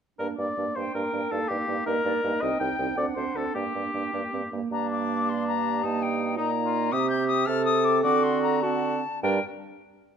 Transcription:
0.19 G2 A#3 D4 A#4
0.38 G2 A#3 D4 D5
0.57 G2 A#3 D4
0.76 G2 A#3 D4 C5 G5
0.94 G2 A#3 D4 A#4
1.12 G2 A#3 D4
1.31 G2 A#3 D#4 A4 F5
1.49 G2 A#3 D#4 G4
1.67 G2 A#3 D#4
1.85 G2 A#3 D#4 A#4 D#5
2.05 G2 A#3 D#4 D5
2.23 G2 A#3 D#4 D#5
2.41 C2 C4 D#4 D#5 G5
2.60 C2 C4 D#4 G5
2.79 C2 C4 D#4
2.97 D2 C4 D4 D5 F#5
3.16 D2 C4 D4 C5
3.35 D2 C4 D4 A4
3.54 G2 A#3 D4 G4 G5
3.75 G2 A#3 D4
3.94 G2 A#3 D4
4.12 G2 A#3 D4
4.32 G2 A#3 C4
4.51 G2 A#3
4.71 G2 A#3 D4 A#5
4.91 D6
5.28 G4 C6
5.47 A#5
5.83 G2 A#3 D#4 A5
6.02 G5
6.38 A#2 A#3 D#4 A#5
6.66 F4
6.92 C3 C4 G4 D#6
7.10 G6
7.28 D#6
7.45 C3 C4 A4 F6
7.65 D#6
7.84 D6
8.03 D3 C4 F#4 D6
8.23 C6
8.43 A#5
8.62 C4 F#4 A5
9.23 G2 G3 D4 A#4 G5

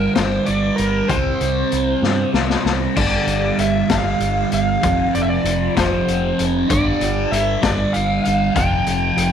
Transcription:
Already playing: G2 D3 G3 A#4
0.15 G1 C5, snare, closed hi-hat
0.46 G1 G2 D3 G3 D5, closed hi-hat
0.76 G1 A#4, closed hi-hat
1.08 C2 C3 G3 C4 C5, kick, closed hi-hat
1.41 C2, closed hi-hat
1.72 C2, closed hi-hat
2.02 G2, snare
2.33 C2 C3 G3 C4, snare
2.50 snare
2.65 C2, snare
2.95 G1 G2 D3 G3 D5, kick, crash
3.27 G1, closed hi-hat
3.58 G1 E5, closed hi-hat
3.89 G1 G2 D3 G3 F5, kick, snare, closed hi-hat
4.20 G1, closed hi-hat
4.52 G1 F5, closed hi-hat
4.82 F1 F2 C3 F3, kick, closed hi-hat
5.14 F1 D5, closed hi-hat
5.22 E5
5.29 D5
5.44 F1, closed hi-hat
5.76 F1 F2 C3 F3 C5, kick, snare, closed hi-hat
6.08 F1, closed hi-hat
6.39 F1, closed hi-hat
6.69 G1 G2 D3 G3 D5, kick, closed hi-hat
7.01 G1, closed hi-hat
7.31 G1 E5, closed hi-hat
7.61 G1 G2 D3 G3 D5, kick, snare, closed hi-hat
7.93 G1 F5, closed hi-hat
8.24 G1 F5, closed hi-hat
8.55 F1 F2 C3 F3 G5, kick, closed hi-hat
8.86 F1, closed hi-hat
9.17 F1, closed hi-hat

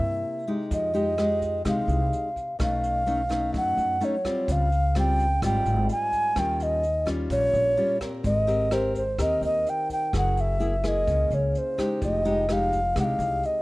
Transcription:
Already playing: C3 A#3 E4 G4 E5
0.00 G2
0.47 G#3 D#4 G4
0.71 F2 F3 D#5, kick, closed hi-hat
0.94 G#3 D#4 G4, closed hi-hat
1.18 G#3 D#4 G4, cross-stick, closed hi-hat
1.42 kick, closed hi-hat
1.65 C2 C3 G#3 D#4 G4 F5, kick, cross-stick, closed hi-hat
1.88 C2, closed hi-hat
2.13 closed hi-hat
2.36 kick, closed hi-hat
2.59 B1 B2 A3 C#4 D#4 F5, kick, cross-stick, closed hi-hat
2.83 closed hi-hat
3.06 A3 C#4 D#4, closed hi-hat
3.29 A3 C#4 D#4, kick, cross-stick, closed hi-hat
3.53 F#2 F#3, kick, closed hi-hat
3.57 F#5
3.77 F#2, closed hi-hat
4.01 A3 C#4 D#4 C#5, closed hi-hat
4.25 G3 C4 F4, kick, cross-stick, closed hi-hat
4.48 C#2 C#3 F5, kick, closed hi-hat
4.72 closed hi-hat
4.95 G3 C4 F4, cross-stick, closed hi-hat
4.99 G5
5.19 kick, closed hi-hat
5.42 G#1 G#2 G3 C4 F4 G5, kick, cross-stick, closed hi-hat
5.66 G#1, closed hi-hat
5.89 G#5, closed hi-hat
6.12 kick, closed hi-hat
6.36 D#2 D#3 G3 C#4 F4 G5, kick, cross-stick, closed hi-hat
6.60 D#5, closed hi-hat
6.83 closed hi-hat
7.06 G3 C#4 F4, kick, cross-stick, closed hi-hat
7.30 A#1 A#2 C#5, kick, closed hi-hat
7.54 A#1, closed hi-hat
7.77 G3 C#4 F4, closed hi-hat
8.01 C4 G4 A#4, kick, cross-stick, closed hi-hat
8.24 G#1 G#3 D#5, kick, closed hi-hat
8.47 C4 G4 A#4, closed hi-hat
8.71 C4 G4 A#4 C5, cross-stick, closed hi-hat
8.95 C5, kick, closed hi-hat
9.18 D#2 D#3 C4 G4 A#4 D#5, kick, cross-stick, closed hi-hat
9.41 D#2 D#5, closed hi-hat
9.66 G5, closed hi-hat
9.90 G5, kick, closed hi-hat
10.13 F#1 F#3 A#3 E4 G#4, kick, cross-stick, closed hi-hat
10.17 F#5
10.37 E5, closed hi-hat
10.60 A#3 E4 G#4, closed hi-hat
10.84 A#3 E4 G#4, kick, cross-stick, closed hi-hat
10.88 D#5
11.07 C#2 C#3, kick, closed hi-hat
11.31 C#2 C#5, closed hi-hat
11.55 C5, closed hi-hat
11.78 G#3 D#4 G4, kick, cross-stick, closed hi-hat
12.01 F1 F3 D#5, kick, closed hi-hat
12.25 G#3 D#4 G4, closed hi-hat
12.49 G#3 D#4 G4 F5, cross-stick, closed hi-hat
12.72 kick, closed hi-hat
12.96 C2 C3 G#3 D#4 G4 F#5, kick, cross-stick, closed hi-hat
13.04 F5
13.19 C2, closed hi-hat
13.43 D#5, closed hi-hat

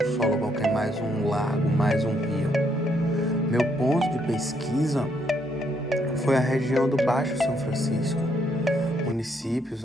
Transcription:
Already playing: C#3 D3 B3 F#4 B4
0.00 B4
0.22 C#3 E3 A3 G#4 A4 C#5
0.64 E5
1.91 C#5
2.54 C#5
3.60 D3 F#4 A4 D5
4.01 F#5
5.29 C#3 B3 B4 D5
5.92 C#5
6.76 B4
6.98 E3 A3 G#4 A4 C#5
7.40 E5
8.67 C#5

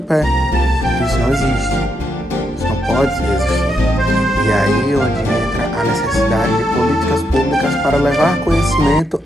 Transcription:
0.21 C2 C3 F3 A#3 F4 G4 A#5
0.51 C2 C3 F3 A#3 F4 G4 A5
0.81 A#1 C3 F3 A#3 F4 G4 G5
1.01 E5
1.10 A1 C3 F3 A#3 F4 G4
1.31 F5
1.40 G1 D3 F3 A#3 D4 G4
1.70 D3 F3 A#3 D4 G4
1.99 D2 D3 F3 A#3 D4 G4
2.30 D3 F3 A#3 D4 G4
2.59 F1 F3 C4 D4 A4
2.64 A5
2.83 G5
2.89 F3 C4 D4 A4 F5
3.17 C2 F3 C4 D4 A4
3.23 F5
3.39 D5
3.48 F3 C4 D4 A4
3.68 D#5
3.76 A1 D#3 G3 C4 G4 A4
3.98 C5
4.07 D#3 G3 C4 G4 A4
4.34 G#1 D#3 F#3 C4 D#4 G#4
4.66 D#3 F#3 C4 D#4 G#4
4.94 G1 D3 F3 A#3 D4 G4
4.99 F5
5.16 E5
5.25 D3 F3 A#3 D4 G4 D5
5.53 D2 D3 F3 A#3 D4 G4
5.59 D5
5.76 A#4
5.84 D3 F3 A#3 D4 G4
6.06 C#5
6.12 A1 E3 G3 C#4 E4 A4
6.35 A4
6.43 E3 G3 C#4 E4 A4
6.71 E2 E3 G3 C#4 E4 A4
7.02 E3 G3 C#4 E4 A4
7.29 D2 D3 F3 C4 D4 A4
7.35 A5
7.52 G5
7.60 D3 F3 C4 D4 A4 F5
7.89 A1 D3 F3 C4 D4 A4 F5
8.10 D5
8.20 D3 F3 C4 D4 A4
8.48 G1 D3 F3 A#3 D4 G4 D6
8.70 C6
8.79 D3 F3 A#3 D4 G4 A#5

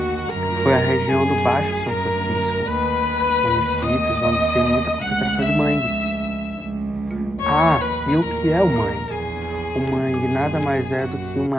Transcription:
Already playing: D#2 F#4 F#5
0.28 F#2 A#4 A#5
1.08 F#2 G#4 G#5
1.87 F#2 A#4 A#5
2.67 D#2 B4 B5
3.46 D#2
3.82 D#5 D#6
4.24 D#2
5.01 C#2 F#5 F#6
5.42 E5 E6
5.84 C#2
6.61 C#2
7.40 D#2 C#5 C#6
7.81 B4 B5
8.22 D#2 A#4 A#5
9.10 E2 G#4 G#5
10.01 F#2 G#4 G#5
10.98 F#2 F#4 F#5

